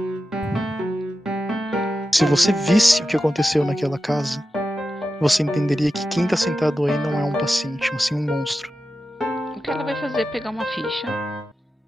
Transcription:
Already playing: F#3 C5
0.32 G3
0.55 A3
0.79 F#3
1.26 G3
1.49 A3
1.73 G3 A#4
2.20 F3 C5
2.44 G3
2.68 A#3 D5
2.91 D#5
3.15 F5
3.38 G5
3.60 F#3 F#5
4.08 A3
4.54 G3 D5
4.77 C5
5.02 D5
5.24 D#5
5.47 F#3 D5
5.94 G3
6.17 A3
6.41 A#3 C5
6.88 A3 D5
7.11 G3
7.34 A#3 D5
7.81 C5
8.28 A#4
9.21 C4 A4
9.67 D#3 A#4
9.91 C5
10.14 D5
10.60 C5
10.84 A#4
11.07 G#2 C5

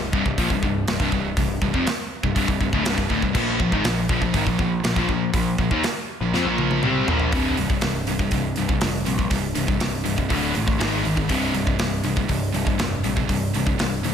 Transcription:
Already playing: C1
0.12 C1 C2 G2, kick
0.25 C1 C2 G2, kick
0.38 A#1 A#2 F3, kick, open hi-hat
0.50 C1 C2 G2, kick
0.63 C1 C2 G2, kick
0.88 C1 C2 G2, snare, open hi-hat
1.00 C1 C2 G2, kick
1.12 C1 C2 G2, kick
1.37 C1 C2 G2, kick, open hi-hat
1.62 C1 C2 G2, kick
1.74 F1 F2 C3, kick
1.87 snare, open hi-hat
2.23 C1 C2 G2, kick
2.36 C1 C2 G2, kick, open hi-hat
2.48 C1 C2 G2, kick
2.61 C1 C2 G2, kick
2.73 D1 D2 A2, kick
2.85 C1 C2 G2, snare, open hi-hat
2.98 C1 C2 G2, kick
3.10 D1 D2 A2, kick
3.22 C1 C2 G2, kick
3.35 A#1 A#2 F3 A#3, kick, crash
3.59 A#1 A#2 F3, kick
3.72 G#1 G#2 D#3, kick
3.84 A#1 A#2 F3, snare, open hi-hat
4.09 A#1 A#2 F3, kick
4.22 A#1 A#2 F3, kick
4.34 G#1 G#2 D#3, kick, open hi-hat
4.47 A#1 A#2 F3, kick
4.59 A#1 A#2 F3, kick
4.84 A#1 A#2 F3, snare, open hi-hat
4.96 A#1 A#2 F3, kick
5.09 A#1 A#2 F3, kick
5.34 A#1 A#2 F3, kick, open hi-hat
5.58 A#1 A#2 F3, kick
5.71 D#2 D#3 A#3, kick
5.84 snare, open hi-hat
6.21 A#1 A#2 F3
6.33 F2 F3 C4, snare
6.45 A#1 A#2 F3 A#3
6.58 high tom
6.71 high tom
6.83 C2 C3 G3 C4, mid tom
7.07 A#1 A#2 F3 A#3, floor tom
7.20 floor tom
7.32 C1 C2 G2 C3, kick, open hi-hat
7.57 C1 C2 G2, open hi-hat
7.70 C2 G2, kick
7.81 C1 C2 G2, snare, open hi-hat
8.06 C1 C2 G2, open hi-hat
8.19 C2 G2, kick
8.31 C1 C2 G2, kick, open hi-hat
8.56 C1 C2 G2, open hi-hat
8.69 C2 G2, kick
8.81 F1 C2 G2, snare, open hi-hat
9.06 A#1 C2 G2, open hi-hat
9.18 C2 G2, kick
9.30 C1 C2 G2, kick, open hi-hat
9.55 C1 C2 G2, open hi-hat
9.68 C2 G2, kick
9.80 C1 C2 G2, snare, open hi-hat
10.05 C1 C2 G2, open hi-hat
10.18 C2 G2, kick
10.29 D1 D2 A2 D3, kick, open hi-hat
10.55 A1 D2 A2, open hi-hat
10.67 D2 A2, kick
10.79 G#1 G#2 D#3 G#3, snare, open hi-hat
11.04 G#1 G#2 D#3, open hi-hat
11.16 G#2 D#3, kick
11.28 C1 C2 G2 C3, kick, open hi-hat
11.54 C1 C2 G2, open hi-hat
11.67 C2 G2, kick
11.79 C1 C2 G2, snare, open hi-hat
12.04 C1 C2 G2, open hi-hat
12.17 C2 G2, kick
12.29 C1 C2 G2, kick, open hi-hat
12.54 C1 C2 G2, open hi-hat
12.67 C2 G2, kick
12.79 F1 C2 G2, snare, open hi-hat
13.04 A#1 C2 G2, open hi-hat
13.17 C2 G2, kick
13.29 C1 C2 G2, kick, open hi-hat
13.54 C1 C2 G2, open hi-hat
13.67 C2 G2, kick
13.79 C1 C2 G2, snare, open hi-hat
14.04 C1 C2 G2, open hi-hat

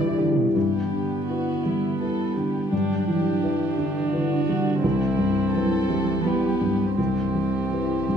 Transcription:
Already playing: G2 D3 G3 E4 G4 B4 D5
0.00 E3 D5
0.08 E4
0.19 D3 G4
0.32 G3
0.37 B2
0.55 G2 E3 B3 G4
0.91 D3
1.28 E4 F#4 B4
1.64 G3 E4
2.00 G3 E4 A4 B4
2.36 D3 G4
2.72 G2 F#3 D4
3.08 E3 D4
3.43 E3 E4 B4
3.78 D3
4.12 D3 E4 F#4 B4
4.48 D3 G3
4.82 C2 E3 C4 E4
5.18 G2
5.53 F#3 E4 A4 B4
5.89 E3 G3
6.25 G3 B3 E4 G4 B4
6.61 G2 F#3
6.97 C2 E3 C4 G4
7.35 G3
7.73 E4 B4
8.08 G2

